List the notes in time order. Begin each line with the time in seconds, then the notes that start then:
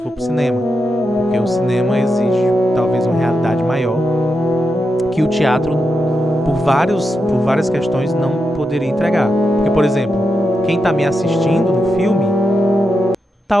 Already playing: E4
0.18 B2 B3 F#4 D#5
0.61 A#3
1.04 G#3
1.43 F#3 C#5
1.88 G#3
2.28 F#3
2.68 D#4 B4
3.11 E3 G#4
3.53 F#4
3.94 D#3 F#4
4.34 E3
4.75 F#3
5.14 B2 G#3 E4 G#4
5.57 D#3
6.38 E3 G#4
6.80 F#3
7.22 G#3
7.62 F#3 D#4 B4
8.04 E3
8.84 G#3 C#4 C#5
9.25 D#4
9.65 E4
10.05 A#2 G3 E4
10.45 F#3
11.23 E3 G4
11.64 F#3
12.04 G3
12.46 D#5
12.86 F#3 C#5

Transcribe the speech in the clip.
for para o cinema, porque o cinema exige talvez uma realidade maior que o teatro por vários por várias questões não poderia entregar. Porque, por exemplo, quem está me assistindo no filme tá